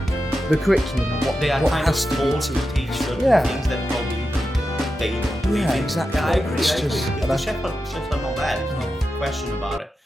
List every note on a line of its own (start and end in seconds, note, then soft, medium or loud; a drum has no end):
0.08 0.46 F1 loud
0.08 0.96 F3 medium
0.08 0.34 A3 medium
0.08 0.95 A3 medium
0.08 0.34 C4 medium
0.08 0.96 C4 medium
0.08 0.35 E4 medium
0.08 0.94 E4 medium
0.08 0.96 E4 medium
0.08 0.35 F4 medium
0.08 0.35 A4 medium
0.08 0.96 A4 medium
0.08 0.94 A4 medium
0.08 0.50 C5 loud
0.08 kick loud
0.08 ride medium
0.33 snare loud
0.33 clap loud
0.33 ride medium
0.43 0.67 A3 medium
0.43 0.67 C4 medium
0.43 0.67 E4 medium
0.43 0.67 F4 medium
0.43 0.67 C5 medium
0.53 0.91 G1 medium
0.53 0.78 D5 loud
0.53 ride medium
0.77 0.97 A3 medium
0.77 0.97 C4 medium
0.77 0.98 E4 medium
0.77 0.98 F4 medium
0.77 0.98 C5 medium
0.77 0.96 D5 loud
0.77 kick loud
0.77 snare loud
0.77 clap loud
0.77 ride soft
0.97 1.35 F1 medium
0.97 1.84 D#3 medium
0.97 1.85 G3 medium
0.97 1.84 A3 medium
0.97 1.84 F4 medium
0.97 1.22 G4 medium
0.97 1.22 A4 medium
0.97 1.84 D5 medium
0.97 1.22 D#5 loud
0.97 kick loud
0.97 ride medium
1.10 1.16 G#3 medium
1.10 1.41 D4 medium
1.10 1.41 D#4 medium
1.10 1.41 F4 medium
1.10 1.41 G4 medium
1.15 1.43 A3 medium
1.21 1.83 G4 medium
1.21 1.83 A4 medium
1.21 1.67 D5 loud
1.21 snare loud
1.21 clap medium
1.21 ride medium
1.41 1.80 B1 loud
1.41 ride medium
1.54 1.78 A3 medium
1.54 1.78 D4 medium
1.54 1.78 D#4 medium
1.54 1.78 F4 medium
1.54 1.78 G4 medium
1.66 1.87 C5 loud
1.66 kick loud
1.66 snare loud
1.66 clap loud
1.66 ride medium
1.86 2.24 A#1 loud
1.86 2.52 A#2 medium
1.86 3.62 D3 medium
1.86 3.61 F3 medium
1.86 2.12 A3 medium
1.86 3.61 A#3 medium
1.86 2.13 A#3 medium
1.86 2.13 D4 medium
1.86 2.72 D4 medium
1.86 3.61 F4 medium
1.86 2.13 F4 medium
1.86 2.72 F4 medium
1.86 2.52 A4 loud
1.86 2.13 A4 medium
1.86 kick loud
1.86 ride medium
2.11 snare loud
2.11 clap medium
2.11 ride medium
2.21 2.45 A3 medium
2.21 2.45 A#3 medium
2.21 2.46 D4 medium
2.21 2.45 F4 medium
2.21 2.46 A4 medium
2.31 2.53 D2 loud
2.31 ride medium
2.55 2.73 C2 medium
2.55 2.77 A3 medium
2.55 2.77 A#3 medium
2.55 2.77 D4 medium
2.55 2.78 F4 medium
2.55 2.78 A4 medium
2.55 kick medium
2.55 snare loud
2.55 clap loud
2.55 ride soft
2.76 2.97 A#1 medium
2.76 kick loud
2.76 ride medium
2.88 3.19 A#3 medium
2.88 2.95 C4 medium
2.88 3.19 F4 medium
2.88 3.19 A4 loud
2.88 3.19 A#4 loud
2.94 3.22 D4 medium
3.00 3.17 A1 loud
3.00 snare loud
3.00 clap medium
3.00 ride medium
3.20 3.58 C2 loud
3.20 ride medium
3.33 3.57 A3 medium
3.33 3.57 A#3 medium
3.33 3.57 D4 medium
3.33 3.57 F4 medium
3.33 3.57 A4 medium
3.45 3.64 G4 medium
3.45 kick loud
3.45 snare loud
3.45 clap loud
3.45 ride medium
3.65 4.10 B1 loud
3.65 4.31 B2 medium
3.65 5.41 F3 medium
3.65 3.92 G3 medium
3.65 5.41 G3 medium
3.65 3.92 B3 medium
3.65 5.41 B3 medium
3.65 3.92 D4 medium
3.65 3.90 D4 medium
3.65 5.41 D4 medium
3.65 3.89 F4 loud
3.65 5.41 F4 medium
3.65 3.92 F4 medium
3.65 3.92 G4 medium
3.65 kick loud
3.65 ride medium
3.90 4.54 D4 medium
3.90 4.32 F4 loud
3.90 snare loud
3.90 clap medium
3.90 ride medium
4.00 4.24 G3 medium
4.00 4.24 B3 medium
4.00 4.24 D4 medium
4.00 4.24 F4 medium
4.00 4.24 G4 medium
4.10 4.35 D2 loud
4.10 ride medium
4.34 4.52 C2 loud
4.34 4.56 G3 medium
4.34 4.56 B3 medium
4.34 4.56 D4 medium
4.34 4.56 F4 medium
4.34 4.56 G4 medium
4.34 4.53 A4 loud
4.34 kick medium
4.34 snare loud
4.34 clap loud
4.34 ride soft
4.54 4.93 D2 loud
4.54 4.98 D4 medium
4.54 4.98 F4 medium
4.54 4.79 B4 loud
4.54 kick loud
4.54 ride medium
4.67 4.98 G3 medium
4.67 4.98 B3 medium
4.67 4.98 D4 medium
4.67 4.98 F4 medium
4.67 4.98 G4 medium
4.79 4.99 G4 loud
4.79 snare loud
4.79 clap medium
4.79 ride medium
4.99 5.37 C#2 loud
4.99 5.41 D4 medium
4.99 5.44 F4 medium
4.99 ride medium
5.12 5.35 G3 medium
5.12 5.35 B3 medium
5.12 5.35 D4 medium
5.12 5.36 F4 medium
5.12 5.36 A4 medium
5.23 kick medium
5.23 snare loud
5.23 clap loud
5.23 ride medium
5.43 5.81 C2 loud
5.43 6.10 C3 medium
5.43 7.20 E3 medium
5.43 5.70 G3 medium
5.43 6.74 G3 medium
5.43 7.20 G3 medium
5.43 5.70 A#3 medium
5.43 6.74 A#3 medium
5.43 7.20 A#3 medium
5.43 5.70 C4 medium
5.43 7.20 C4 medium
5.43 6.78 E4 medium
5.43 5.70 E4 medium
5.43 7.20 G4 medium
5.43 5.71 G4 medium
5.43 kick loud
5.43 ride medium
5.68 snare loud
5.68 clap loud
5.68 ride medium
5.79 6.03 G3 medium
5.79 6.03 A#3 medium
5.79 6.03 C4 medium
5.79 6.03 E4 medium
5.79 6.03 A4 medium
5.88 6.10 G2 medium
5.88 ride medium
6.13 6.30 F2 medium
6.13 6.35 G3 medium
6.13 6.35 A#3 medium
6.13 6.35 C4 medium
6.13 6.35 E4 medium
6.13 6.35 G4 medium
6.13 kick medium
6.13 snare loud
6.13 clap loud
6.13 ride soft
6.33 6.71 E2 medium
6.33 kick loud
6.33 ride medium
6.45 6.76 G3 medium
6.45 6.76 A#3 medium
6.45 6.76 C4 medium
6.45 6.76 E4 medium
6.45 6.52 G#4 medium
6.51 6.79 A4 loud
6.57 snare loud
6.57 clap loud
6.57 ride medium
6.77 7.16 D2 medium
6.77 7.01 G5 medium
6.77 snare medium
6.90 7.14 G3 medium
6.90 7.14 A#3 medium
6.90 7.14 C4 medium
6.90 7.14 E4 medium
6.90 7.14 A#4 loud
6.90 mid tom medium
7.02 7.21 G4 medium
7.02 7.24 G4 medium
7.02 7.21 D5 medium
7.02 clap loud
7.07 floor tom loud
7.21 7.66 F1 medium
7.21 8.11 F3 medium
7.21 7.46 A3 medium
7.21 7.40 C4 medium
7.21 7.46 C4 medium
7.21 8.11 C4 soft
7.21 7.40 E4 medium
7.21 7.45 F4 medium
7.21 7.40 F4 medium
7.21 7.48 F4 medium
7.21 7.41 A4 medium
7.21 8.11 A4 medium
7.21 8.11 E5 medium
7.21 8.11 E5 soft
7.21 8.11 A5 medium
7.21 9.78 C6 medium
7.21 kick medium
7.21 closed hi-hat medium
7.46 8.08 A3 medium
7.46 8.08 C4 medium
7.46 7.78 C4 medium
7.46 7.88 F4 medium
7.46 7.78 F4 medium
7.46 7.69 F4 medium
7.46 7.78 A4 medium
7.46 7.78 E5 medium
7.46 cross-stick medium
7.46 closed hi-hat medium
7.66 8.05 G1 medium
7.66 7.93 G4 medium
7.66 closed hi-hat medium
7.91 8.06 C4 medium
7.91 8.06 E4 medium
7.91 8.07 F4 medium
7.91 8.11 A4 medium
7.91 8.07 A4 medium
7.91 8.14 A4 medium
7.91 cross-stick medium
7.91 closed hi-hat soft
8.11 8.34 G#1 medium
8.11 8.78 G#2 medium
8.11 9.00 F#3 medium
8.11 8.30 C4 medium
8.11 9.00 C4 medium
8.11 8.35 D#4 medium
8.11 8.30 F4 medium
8.11 9.00 F#4 medium
8.11 8.30 F#4 medium
8.11 8.35 F#4 medium
8.11 8.18 A4 medium
8.11 8.30 A#4 medium
8.11 8.35 C5 loud
8.11 8.37 C5 medium
8.11 9.00 F5 medium
8.11 9.00 A#5 medium
8.11 kick medium
8.11 closed hi-hat medium
8.18 9.03 A#4 medium
8.36 8.54 F1 medium
8.36 8.58 C4 medium
8.36 8.97 D#4 medium
8.36 8.58 F4 medium
8.36 8.97 F#4 medium
8.36 8.58 F#4 medium
8.36 8.59 G#4 medium
8.36 8.78 C5 medium
8.36 8.79 C5 medium
8.36 cross-stick medium
8.36 closed hi-hat medium
8.56 8.95 D2 medium
8.56 closed hi-hat medium
8.69 8.93 C4 medium
8.69 8.93 F4 medium
8.69 8.93 F#4 medium
8.69 8.93 A#4 medium
8.81 9.01 A#4 medium
8.81 cross-stick medium
8.81 closed hi-hat medium
9.01 9.39 C#2 medium
9.01 9.78 C#3 medium
9.01 9.68 C#3 medium
9.01 9.78 G#3 medium
9.01 9.46 C4 medium
9.01 9.19 C#4 medium
9.01 9.19 F4 medium
9.01 9.78 F4 medium
9.01 9.46 F4 medium
9.01 9.45 G#4 medium
9.01 9.20 G#4 medium
9.01 9.44 G#4 medium
9.01 9.78 C5 medium
9.01 9.20 C5 medium
9.01 9.78 G#5 medium
9.01 kick medium
9.01 closed hi-hat medium
9.26 9.57 C4 medium
9.26 9.57 F4 medium
9.26 9.57 G#4 medium
9.26 9.57 D#5 medium
9.26 cross-stick loud
9.26 closed hi-hat medium
9.46 9.78 G#1 medium
9.46 9.78 C4 medium
9.46 9.78 F4 medium
9.46 9.70 G#4 medium
9.46 9.78 G#4 medium
9.46 closed hi-hat medium
9.71 9.78 C#4 medium
9.71 9.78 F4 medium
9.71 9.78 G#4 medium
9.71 9.78 C5 medium
9.71 cross-stick medium
9.71 closed hi-hat soft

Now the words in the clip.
Yeah. the curriculum and what They are what kind has of to forced be to teach. certain Yeah. things that probably even th- they don't believe Yeah, in. exactly. Yeah, I agree. It's I agree. Because the I- chef are, chefs are not bad. It's not Yeah. question about it.